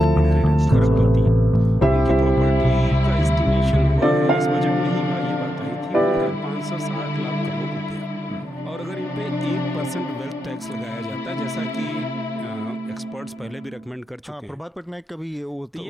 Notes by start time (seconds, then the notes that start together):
Already playing: D2 F3 C4 E4 A4 A5
0.16 D2
0.44 D2
0.71 A1 C3 A3 B3
0.99 A1
1.26 A1
1.54 A1
1.81 C2 C3 G3 C4 E4 G4 E5
2.09 C2 C4 E4 G4 E5
2.37 C2
2.64 B1
2.91 C2
3.19 D2
3.47 C2
3.74 C#2
4.02 D3 F3 C4 D4 F4 A4 D5
4.28 C4 F4 A4 F5
5.94 D3 G3 B3 E4 G4 D5
8.42 C3 F3 D4
10.63 C3 A3 E4